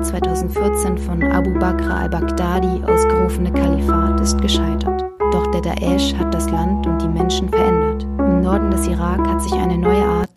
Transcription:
0.00 0.52 C#2 medium
0.22 0.39 F#4 medium
0.55 2.83 C#2 medium
0.55 0.89 G#4 medium
1.21 1.39 C#4 medium
1.21 2.99 B6 medium
1.55 1.89 E4 medium
1.87 3.16 F#6 medium
2.22 2.38 E4 medium
2.55 2.72 F#4 medium
2.87 5.03 C#2 medium
2.87 3.21 A4 medium
3.54 3.71 C#4 medium
3.88 4.21 E4 medium
3.88 5.50 E6 medium
4.54 4.71 E4 medium
4.87 5.04 F#4 medium
5.20 7.49 C#2 medium
5.20 5.54 G#4 medium
5.20 6.98 B5 soft
5.87 6.03 C#4 medium
6.20 6.54 E4 medium
6.53 7.82 G#5 soft
6.86 7.03 E4 medium
7.20 7.36 F#4 medium
7.53 9.81 C#2 medium
7.53 7.86 A4 medium
8.19 8.36 C#4 medium
8.52 8.86 E4 medium
9.19 9.35 E4 medium
9.19 10.14 B5 medium
9.52 9.69 F#4 medium
9.85 10.24 C#2 medium
9.85 10.19 G#4 medium

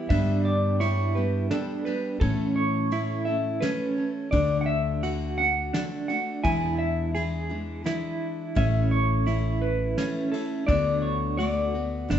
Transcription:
0.00 0.10 E3 soft
0.00 0.10 G4 medium
0.09 1.47 G2 medium
0.09 0.81 G2 medium
0.09 0.81 D3 medium
0.09 0.80 G3 medium
0.09 0.81 B3 medium
0.09 0.81 D4 medium
0.09 0.82 G4 medium
0.09 0.42 E5 medium
0.09 kick medium
0.09 ride soft
0.45 0.78 D5 medium
0.80 1.16 G3 medium
0.80 1.16 B3 medium
0.80 1.16 D4 medium
0.80 1.50 E4 medium
0.80 1.14 G4 medium
0.80 1.13 C#5 medium
0.80 ride soft
1.15 1.49 G3 soft
1.15 1.50 B3 soft
1.15 1.51 D4 soft
1.15 1.51 G4 soft
1.15 1.50 B4 medium
1.51 1.86 G3 medium
1.51 1.86 B3 medium
1.51 1.86 D4 medium
1.51 1.84 G4 medium
1.51 1.84 A4 medium
1.51 snare medium
1.51 ride soft
1.85 2.21 G3 soft
1.85 2.21 B3 soft
1.85 2.22 D4 soft
1.85 2.21 G4 soft
1.85 2.19 B4 medium
1.85 ride soft
2.20 2.92 A2 medium
2.20 3.59 A2 medium
2.20 2.90 E3 medium
2.20 2.91 A3 medium
2.20 2.91 C#4 medium
2.20 2.57 A4 medium
2.20 2.93 A4 medium
2.20 kick medium
2.20 ride soft
2.56 3.23 C#5 medium
2.91 3.27 E3 medium
2.91 3.27 A3 medium
2.91 3.27 C#4 medium
2.91 3.61 E4 medium
2.91 3.26 A4 medium
2.91 ride soft
3.25 3.61 A3 soft
3.25 3.62 C#4 soft
3.25 3.63 A4 soft
3.25 3.63 E5 medium
3.61 3.98 E3 soft
3.61 3.98 A3 medium
3.61 3.97 C#4 medium
3.61 3.96 A4 medium
3.61 4.11 B4 medium
3.61 snare medium
3.61 ride soft
3.97 4.31 A3 soft
3.97 4.33 C#4 soft
3.97 4.33 A4 soft
4.31 5.70 D2 medium
4.31 5.01 D3 medium
4.31 5.02 A3 medium
4.31 5.04 D4 medium
4.31 5.04 F#4 medium
4.31 4.58 D5 medium
4.31 kick medium
4.31 ride soft
4.61 4.66 F#5 medium
4.66 5.34 E5 medium
5.03 5.39 D3 soft
5.03 5.39 A3 medium
5.03 5.38 D4 medium
5.03 5.37 F#4 medium
5.03 ride soft
5.38 5.74 A3 soft
5.38 5.74 D4 soft
5.38 5.74 F#4 soft
5.38 6.07 F#5 medium
5.74 6.10 D3 medium
5.74 6.09 A3 medium
5.74 6.09 D4 medium
5.74 6.08 F#4 medium
5.74 snare medium
5.74 ride soft
6.08 6.45 A3 soft
6.08 6.45 D4 soft
6.08 6.45 F#4 soft
6.08 6.43 F#5 medium
6.08 ride soft
6.44 7.82 E2 medium
6.44 7.15 E2 medium
6.44 7.15 B2 medium
6.44 7.14 E3 medium
6.44 7.14 G#3 medium
6.44 7.15 D4 medium
6.44 7.17 E4 medium
6.44 6.78 G#5 medium
6.44 kick medium
6.44 ride soft
6.79 7.81 E5 medium
7.15 7.50 E3 medium
7.15 7.50 G#3 medium
7.15 7.49 D4 medium
7.15 7.48 E4 medium
7.15 7.84 G#4 medium
7.15 ride soft
7.49 7.83 E3 soft
7.49 7.84 G#3 soft
7.49 7.85 D4 soft
7.49 7.85 E4 soft
7.84 8.54 E3 medium
7.84 8.55 G#3 medium
7.84 8.56 D4 medium
7.84 8.55 E4 medium
7.84 snare medium
7.84 ride soft
8.55 9.94 A1 medium
8.55 9.27 A2 medium
8.55 9.25 E3 medium
8.55 9.27 A3 medium
8.55 9.27 C#4 medium
8.55 9.27 E4 medium
8.55 8.91 E5 loud
8.55 kick medium
8.55 ride soft
8.91 9.64 C#5 medium
9.26 9.96 E3 medium
9.26 9.98 A3 medium
9.26 9.98 C#4 medium
9.26 9.98 E4 medium
9.26 ride soft
9.62 10.31 B4 medium
9.97 10.33 E3 medium
9.97 10.33 A3 medium
9.97 10.33 C#4 medium
9.97 10.32 E4 medium
9.97 snare medium
9.97 ride soft
10.32 10.68 A3 soft
10.32 10.69 C#4 soft
10.32 10.68 E4 soft
10.32 10.69 A4 medium
10.32 ride soft
10.67 12.06 D2 medium
10.67 11.37 D3 medium
10.67 11.38 A3 medium
10.67 11.39 B3 medium
10.67 11.37 D4 medium
10.67 11.39 F#4 medium
10.67 11.00 D5 medium
10.67 kick medium
10.67 ride soft
11.02 11.37 C#5 medium
11.37 11.74 D3 medium
11.37 11.74 A3 medium
11.37 11.74 B3 medium
11.37 11.73 F#4 medium
11.37 12.19 D5 medium
11.37 ride soft
11.74 12.08 A3 soft
11.74 12.09 B3 soft
11.74 12.10 F#4 soft
12.09 12.19 F#1 medium
12.09 12.19 D3 medium
12.09 12.19 A3 medium
12.09 12.19 B3 medium
12.09 12.19 D4 medium
12.09 12.19 F#4 medium
12.09 snare medium
12.09 ride soft

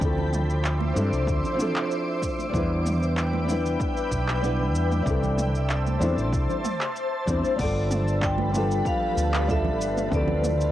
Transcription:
0.00 0.92 D2 medium
0.00 0.90 F3 medium
0.00 0.91 C4 medium
0.00 0.92 D4 medium
0.00 0.93 E4 medium
0.00 2.51 C5 medium
0.00 2.51 E5 medium
0.00 7.55 D6 medium
0.00 kick loud
0.00 shaker soft
0.05 0.94 A4 medium
0.18 low conga medium
0.33 mid tom medium
0.33 shaker medium
0.50 shaker soft
0.65 clap medium
0.65 shaker soft
0.81 high conga medium
0.94 1.10 G2 medium
0.94 1.53 F3 medium
0.94 1.55 C4 medium
0.94 1.56 D4 medium
0.94 1.56 E4 medium
0.94 1.56 A4 loud
0.94 mid tom medium
0.94 shaker medium
1.13 1.27 C2 medium
1.13 shaker soft
1.27 1.41 D2 medium
1.27 kick loud
1.27 shaker soft
1.44 low conga medium
1.44 shaker soft
1.54 2.48 F3 medium
1.54 2.49 C4 medium
1.54 2.50 D4 medium
1.59 2.51 E4 medium
1.59 2.52 A4 medium
1.59 mid tom medium
1.59 shaker medium
1.76 clap medium
1.76 shaker soft
1.91 shaker soft
2.22 kick medium
2.22 shaker medium
2.39 high conga medium
2.39 shaker soft
2.49 3.43 G3 medium
2.49 3.44 B3 medium
2.49 5.04 B4 medium
2.49 7.55 E5 medium
2.53 3.76 E2 medium
2.53 3.45 D4 medium
2.53 3.46 E4 medium
2.53 3.47 B4 medium
2.53 5.04 G5 medium
2.53 kick loud
2.53 shaker soft
2.86 mid tom medium
2.86 shaker medium
3.03 shaker soft
3.17 clap medium
3.17 shaker soft
3.33 high conga medium
3.44 4.38 G3 medium
3.44 4.39 B3 medium
3.48 4.40 D4 medium
3.48 4.40 E4 medium
3.48 4.42 B4 medium
3.48 mid tom medium
3.48 shaker medium
3.66 shaker soft
3.80 kick loud
3.80 shaker soft
3.97 shaker soft
4.11 4.75 B1 medium
4.11 kick medium
4.11 shaker medium
4.28 clap medium
4.28 shaker soft
4.42 5.01 G3 medium
4.42 5.02 B3 medium
4.42 5.03 D4 medium
4.42 5.03 E4 medium
4.42 5.04 B4 medium
4.42 shaker soft
4.60 low conga medium
4.75 5.01 E2 medium
4.75 shaker medium
4.91 mid tom medium
4.91 high conga medium
4.91 shaker soft
5.03 5.97 C2 medium
5.03 5.96 G3 medium
5.03 5.97 C4 medium
5.03 5.98 D4 medium
5.03 7.56 C5 medium
5.03 7.56 A5 medium
5.03 kick loud
5.07 5.99 E4 medium
5.07 6.00 A4 medium
5.07 shaker soft
5.23 low conga medium
5.23 shaker soft
5.38 mid tom medium
5.38 shaker medium
5.55 shaker soft
5.69 clap medium
5.69 shaker soft
5.87 high conga medium
5.87 shaker soft
5.99 6.15 E2 medium
5.99 6.60 G3 medium
5.99 6.60 C4 medium
5.99 6.61 D4 medium
5.99 6.61 E4 medium
5.99 6.62 A4 loud
5.99 mid tom medium
5.99 shaker medium
6.17 6.33 A1 medium
6.17 shaker soft
6.33 6.46 C2 medium
6.33 kick loud
6.33 shaker soft
6.49 low conga medium
6.49 shaker soft
6.64 mid tom medium
6.64 high conga medium
6.64 shaker medium
6.81 clap medium
6.81 shaker soft
6.96 shaker soft
7.26 7.41 E2 loud
7.26 7.53 G3 medium
7.26 7.53 C4 medium
7.26 7.54 D4 medium
7.26 7.55 E4 medium
7.26 7.55 C5 medium
7.26 kick medium
7.26 shaker medium
7.43 high conga medium
7.43 shaker soft
7.56 8.81 G1 medium
7.56 8.49 G3 medium
7.56 10.10 G3 medium
7.56 8.50 B3 medium
7.56 8.50 D4 medium
7.56 kick loud
7.56 crash loud
7.56 shaker soft
7.60 10.71 F3 medium
7.60 8.51 F4 medium
7.60 10.10 A4 medium
7.60 8.52 A4 loud
7.60 10.10 B4 medium
7.60 8.25 D5 loud
7.91 mid tom medium
7.91 shaker medium
8.08 shaker soft
8.22 8.88 G5 loud
8.22 kick loud
8.22 clap medium
8.22 shaker soft
8.38 high conga loud
8.51 9.43 G3 medium
8.51 9.44 B3 medium
8.51 9.45 D4 medium
8.51 mid tom medium
8.55 9.46 F4 medium
8.55 9.47 A4 medium
8.55 shaker medium
8.71 shaker soft
8.85 9.51 F5 medium
8.85 kick loud
8.85 shaker soft
9.17 9.79 D2 medium
9.17 shaker medium
9.34 clap medium
9.34 shaker soft
9.47 10.07 G3 medium
9.47 10.08 B3 medium
9.47 10.08 D4 medium
9.47 10.09 F4 medium
9.47 10.09 A4 medium
9.47 10.09 E5 loud
9.47 kick loud
9.47 shaker soft
9.64 low conga medium
9.79 10.06 G1 loud
9.79 shaker medium
9.97 mid tom medium
9.97 high conga medium
9.97 shaker soft
10.08 10.71 D2 loud
10.08 10.71 D3 medium
10.08 10.71 F3 medium
10.08 10.71 C4 medium
10.08 10.71 D4 medium
10.08 10.71 E4 medium
10.08 kick loud
10.13 10.71 E4 medium
10.13 10.71 A4 medium
10.13 10.71 D5 loud
10.13 shaker soft
10.28 low conga medium
10.44 mid tom medium
10.44 shaker medium
10.61 shaker soft

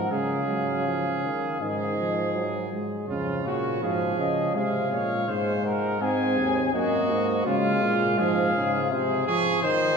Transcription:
0.00 0.11 G#2 medium
0.00 0.10 F3 medium
0.00 0.13 A#4 medium
0.00 0.11 F#5 medium
0.11 1.30 C#3 medium
0.11 0.48 G#3 medium
0.11 1.60 G#4 medium
0.11 1.63 F5 medium
0.49 0.88 F#3 medium
0.86 1.23 F3 medium
1.24 1.60 D#3 medium
1.60 2.68 G#2 medium
1.60 1.97 D#3 medium
1.60 2.69 G#4 medium
1.60 2.72 D#5 medium
1.98 2.36 F3 medium
2.35 2.71 F#3 medium
2.72 3.08 G#3 medium
3.08 3.43 F2 medium
3.08 3.78 C#3 medium
3.08 3.43 F4 medium
3.45 3.84 A#2 medium
3.45 3.82 F#4 medium
3.45 3.80 C#5 medium
3.82 4.18 G#2 medium
3.82 4.57 F3 medium
3.82 4.54 G#4 medium
3.82 4.18 F5 medium
4.19 4.57 C#3 medium
4.19 4.55 D#5 medium
4.55 4.91 C3 medium
4.55 5.12 G#3 medium
4.55 4.91 G#4 medium
4.55 5.63 F5 medium
4.92 5.28 A#2 medium
4.92 5.30 C#5 medium
5.28 6.00 G#2 medium
5.28 6.00 G#3 medium
5.28 5.64 C5 medium
5.64 6.03 A#4 medium
5.64 6.00 F#5 medium
6.01 6.39 G#2 medium
6.01 6.72 C4 medium
6.01 6.73 G#4 medium
6.01 6.72 G#5 medium
6.37 6.73 D#2 medium
6.73 7.11 F#2 medium
6.73 7.45 A#3 medium
6.73 7.45 F#4 medium
6.73 7.45 D#5 medium
7.09 7.45 G#2 medium
7.46 7.84 C#3 medium
7.46 8.17 G#3 medium
7.46 8.20 F4 medium
7.46 8.17 F5 medium
7.82 8.19 A#2 medium
8.18 8.53 G#2 medium
8.18 8.54 F3 medium
8.18 8.90 G#4 medium
8.18 8.94 F5 loud
8.54 8.90 G#2 medium
8.54 8.93 C#3 medium
8.91 9.27 C3 medium
8.91 9.26 G#4 medium
8.91 9.27 C5 medium
9.27 9.65 F3 medium
9.27 9.62 G#4 loud
9.27 9.63 C#5 medium
9.63 9.97 D#3 medium
9.63 9.97 C5 loud
9.63 9.97 D#5 medium

